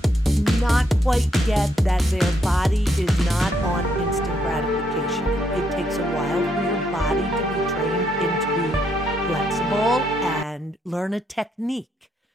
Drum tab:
HH |xxoxxxoxxxoxxxox|xxoxxxooxxoxxxox|----------------|----------------|
SD |----o-------o---|--o-o-----o-oo-o|----------------|----------------|
BD |o---o-o-o---o---|o---o-o-o---o---|----------------|----------------|

HH |----------------|----------------|
SD |----------------|----------------|
BD |----------------|----------------|